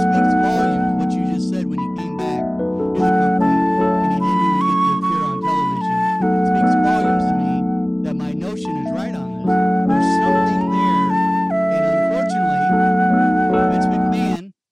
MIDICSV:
0, 0, Header, 1, 3, 480
1, 0, Start_track
1, 0, Tempo, 809717
1, 1772, Time_signature, 4, 2, 24, 8
1, 8513, End_track
2, 0, Start_track
2, 0, Title_t, "Flute"
2, 0, Program_c, 0, 73
2, 0, Note_on_c, 0, 78, 99
2, 792, Note_off_c, 0, 78, 0
2, 1780, Note_on_c, 0, 78, 90
2, 1999, Note_off_c, 0, 78, 0
2, 2017, Note_on_c, 0, 81, 91
2, 2469, Note_off_c, 0, 81, 0
2, 2493, Note_on_c, 0, 83, 106
2, 2733, Note_on_c, 0, 85, 112
2, 2742, Note_off_c, 0, 83, 0
2, 2971, Note_off_c, 0, 85, 0
2, 2975, Note_on_c, 0, 85, 101
2, 3195, Note_off_c, 0, 85, 0
2, 3214, Note_on_c, 0, 83, 108
2, 3419, Note_off_c, 0, 83, 0
2, 3419, Note_on_c, 0, 83, 77
2, 3445, Note_on_c, 0, 81, 105
2, 3454, Note_off_c, 0, 83, 0
2, 3687, Note_on_c, 0, 78, 97
2, 3696, Note_off_c, 0, 81, 0
2, 4647, Note_off_c, 0, 78, 0
2, 5616, Note_on_c, 0, 78, 103
2, 5837, Note_off_c, 0, 78, 0
2, 5855, Note_on_c, 0, 81, 109
2, 6290, Note_on_c, 0, 82, 80
2, 6299, Note_off_c, 0, 81, 0
2, 6327, Note_on_c, 0, 83, 113
2, 6336, Note_off_c, 0, 82, 0
2, 6580, Note_on_c, 0, 81, 111
2, 6589, Note_off_c, 0, 83, 0
2, 6820, Note_on_c, 0, 76, 104
2, 6829, Note_off_c, 0, 81, 0
2, 7294, Note_on_c, 0, 78, 107
2, 7303, Note_off_c, 0, 76, 0
2, 8513, Note_off_c, 0, 78, 0
2, 8513, End_track
3, 0, Start_track
3, 0, Title_t, "Tine electric piano"
3, 0, Program_c, 1, 4
3, 0, Control_c, 1, 64, 127
3, 0, Note_on_c, 1, 54, 70
3, 0, Note_on_c, 1, 57, 66
3, 0, Note_on_c, 1, 59, 67
3, 0, Note_on_c, 1, 63, 60
3, 0, Note_on_c, 1, 69, 79
3, 84, Note_off_c, 1, 54, 0
3, 84, Note_on_c, 1, 54, 71
3, 90, Note_off_c, 1, 57, 0
3, 90, Note_on_c, 1, 57, 60
3, 95, Note_off_c, 1, 59, 0
3, 95, Note_on_c, 1, 59, 65
3, 97, Note_off_c, 1, 63, 0
3, 97, Note_on_c, 1, 63, 64
3, 105, Note_off_c, 1, 69, 0
3, 105, Note_on_c, 1, 69, 72
3, 262, Note_off_c, 1, 54, 0
3, 264, Note_off_c, 1, 57, 0
3, 267, Note_off_c, 1, 59, 0
3, 268, Note_off_c, 1, 63, 0
3, 272, Note_off_c, 1, 69, 0
3, 327, Note_on_c, 1, 54, 68
3, 332, Note_on_c, 1, 57, 65
3, 337, Note_on_c, 1, 59, 75
3, 343, Note_on_c, 1, 63, 63
3, 349, Note_on_c, 1, 69, 74
3, 1016, Note_off_c, 1, 54, 0
3, 1018, Note_off_c, 1, 57, 0
3, 1021, Note_off_c, 1, 59, 0
3, 1024, Note_off_c, 1, 63, 0
3, 1027, Note_off_c, 1, 69, 0
3, 1056, Note_on_c, 1, 83, 70
3, 1166, Note_off_c, 1, 83, 0
3, 1176, Note_on_c, 1, 81, 71
3, 1286, Note_off_c, 1, 81, 0
3, 1296, Note_on_c, 1, 78, 62
3, 1298, Note_on_c, 1, 75, 59
3, 1299, Note_on_c, 1, 66, 46
3, 1406, Note_off_c, 1, 78, 0
3, 1415, Note_on_c, 1, 76, 61
3, 1523, Note_off_c, 1, 66, 0
3, 1523, Note_off_c, 1, 75, 0
3, 1537, Note_on_c, 1, 71, 72
3, 1542, Note_on_c, 1, 63, 58
3, 1649, Note_off_c, 1, 71, 0
3, 1651, Note_off_c, 1, 63, 0
3, 1657, Note_on_c, 1, 69, 68
3, 1661, Note_on_c, 1, 61, 54
3, 1749, Note_off_c, 1, 76, 0
3, 1765, Note_on_c, 1, 54, 69
3, 1770, Note_off_c, 1, 61, 0
3, 1771, Note_on_c, 1, 57, 64
3, 1777, Note_on_c, 1, 61, 64
3, 1779, Control_c, 1, 64, 0
3, 1781, Note_off_c, 1, 69, 0
3, 1782, Note_on_c, 1, 64, 66
3, 1788, Note_on_c, 1, 69, 79
3, 1899, Control_c, 1, 64, 127
3, 1940, Note_off_c, 1, 54, 0
3, 1942, Note_off_c, 1, 57, 0
3, 1945, Note_off_c, 1, 61, 0
3, 1948, Note_off_c, 1, 64, 0
3, 1951, Note_off_c, 1, 69, 0
3, 2004, Note_on_c, 1, 54, 66
3, 2009, Note_on_c, 1, 57, 59
3, 2014, Note_on_c, 1, 61, 61
3, 2020, Note_on_c, 1, 64, 67
3, 2025, Note_on_c, 1, 69, 76
3, 2179, Note_off_c, 1, 54, 0
3, 2181, Note_off_c, 1, 57, 0
3, 2184, Note_off_c, 1, 61, 0
3, 2187, Note_off_c, 1, 64, 0
3, 2189, Note_off_c, 1, 69, 0
3, 2240, Note_on_c, 1, 54, 75
3, 2245, Note_on_c, 1, 57, 67
3, 2250, Note_on_c, 1, 61, 71
3, 2255, Note_on_c, 1, 64, 71
3, 2260, Note_on_c, 1, 69, 92
3, 2931, Note_off_c, 1, 54, 0
3, 2933, Note_off_c, 1, 57, 0
3, 2935, Note_off_c, 1, 61, 0
3, 2938, Note_off_c, 1, 64, 0
3, 2940, Note_off_c, 1, 69, 0
3, 3677, Note_on_c, 1, 54, 69
3, 3683, Note_on_c, 1, 57, 61
3, 3686, Note_on_c, 1, 59, 60
3, 3692, Note_on_c, 1, 63, 69
3, 3696, Control_c, 1, 64, 0
3, 3698, Note_on_c, 1, 69, 70
3, 3802, Control_c, 1, 64, 127
3, 3854, Note_off_c, 1, 54, 0
3, 3857, Note_off_c, 1, 57, 0
3, 3859, Note_off_c, 1, 59, 0
3, 3861, Note_off_c, 1, 63, 0
3, 3864, Note_off_c, 1, 69, 0
3, 3916, Note_on_c, 1, 54, 75
3, 3920, Note_on_c, 1, 57, 56
3, 3925, Note_on_c, 1, 59, 66
3, 3932, Note_on_c, 1, 63, 65
3, 3935, Note_on_c, 1, 69, 78
3, 4094, Note_off_c, 1, 54, 0
3, 4096, Note_off_c, 1, 57, 0
3, 4098, Note_off_c, 1, 59, 0
3, 4102, Note_off_c, 1, 63, 0
3, 4103, Note_off_c, 1, 69, 0
3, 4157, Note_on_c, 1, 54, 72
3, 4163, Note_on_c, 1, 57, 67
3, 4169, Note_on_c, 1, 59, 70
3, 4171, Note_on_c, 1, 63, 67
3, 4178, Note_on_c, 1, 69, 82
3, 4849, Note_off_c, 1, 54, 0
3, 4853, Note_off_c, 1, 57, 0
3, 4855, Note_off_c, 1, 59, 0
3, 4856, Note_off_c, 1, 63, 0
3, 4860, Note_off_c, 1, 69, 0
3, 5128, Note_on_c, 1, 81, 65
3, 5240, Note_off_c, 1, 81, 0
3, 5249, Note_on_c, 1, 76, 64
3, 5586, Note_off_c, 1, 76, 0
3, 5598, Note_on_c, 1, 54, 78
3, 5604, Note_on_c, 1, 57, 60
3, 5609, Note_on_c, 1, 61, 63
3, 5615, Note_on_c, 1, 64, 60
3, 5617, Control_c, 1, 64, 0
3, 5618, Note_on_c, 1, 69, 77
3, 5703, Control_c, 1, 64, 127
3, 5775, Note_off_c, 1, 54, 0
3, 5779, Note_off_c, 1, 57, 0
3, 5781, Note_off_c, 1, 61, 0
3, 5784, Note_off_c, 1, 64, 0
3, 5785, Note_off_c, 1, 69, 0
3, 5842, Note_on_c, 1, 54, 65
3, 5850, Note_on_c, 1, 57, 56
3, 5852, Note_on_c, 1, 61, 60
3, 5858, Note_on_c, 1, 64, 60
3, 5864, Note_on_c, 1, 69, 72
3, 6018, Note_off_c, 1, 54, 0
3, 6021, Note_off_c, 1, 57, 0
3, 6023, Note_off_c, 1, 61, 0
3, 6026, Note_off_c, 1, 64, 0
3, 6029, Note_off_c, 1, 69, 0
3, 6077, Note_on_c, 1, 54, 79
3, 6084, Note_on_c, 1, 57, 68
3, 6088, Note_on_c, 1, 61, 74
3, 6093, Note_on_c, 1, 64, 69
3, 6099, Note_on_c, 1, 68, 62
3, 6133, Note_off_c, 1, 68, 0
3, 6137, Note_on_c, 1, 69, 87
3, 6772, Note_off_c, 1, 54, 0
3, 6775, Note_off_c, 1, 57, 0
3, 6777, Note_off_c, 1, 61, 0
3, 6780, Note_off_c, 1, 64, 0
3, 6802, Note_off_c, 1, 69, 0
3, 7526, Note_on_c, 1, 54, 74
3, 7531, Note_on_c, 1, 57, 64
3, 7536, Note_on_c, 1, 59, 61
3, 7541, Control_c, 1, 64, 0
3, 7543, Note_on_c, 1, 63, 63
3, 7545, Note_on_c, 1, 69, 85
3, 7629, Control_c, 1, 64, 127
3, 7702, Note_off_c, 1, 54, 0
3, 7705, Note_off_c, 1, 57, 0
3, 7707, Note_off_c, 1, 59, 0
3, 7711, Note_off_c, 1, 63, 0
3, 7712, Note_off_c, 1, 69, 0
3, 7767, Note_on_c, 1, 54, 68
3, 7772, Note_on_c, 1, 57, 63
3, 7776, Note_on_c, 1, 59, 62
3, 7781, Note_on_c, 1, 63, 60
3, 7787, Note_on_c, 1, 69, 72
3, 7943, Note_off_c, 1, 54, 0
3, 7945, Note_off_c, 1, 57, 0
3, 7948, Note_off_c, 1, 59, 0
3, 7950, Note_off_c, 1, 63, 0
3, 7953, Note_off_c, 1, 69, 0
3, 8002, Note_on_c, 1, 54, 95
3, 8009, Note_on_c, 1, 57, 82
3, 8012, Note_on_c, 1, 59, 85
3, 8019, Note_on_c, 1, 63, 84
3, 8024, Note_on_c, 1, 69, 109
3, 8259, Note_on_c, 1, 75, 69
3, 8332, Note_off_c, 1, 75, 0
3, 8336, Note_on_c, 1, 78, 65
3, 8486, Note_off_c, 1, 78, 0
3, 8513, Note_off_c, 1, 54, 0
3, 8513, Note_off_c, 1, 57, 0
3, 8513, Note_off_c, 1, 59, 0
3, 8513, Note_off_c, 1, 63, 0
3, 8513, Note_off_c, 1, 69, 0
3, 8513, End_track
0, 0, End_of_file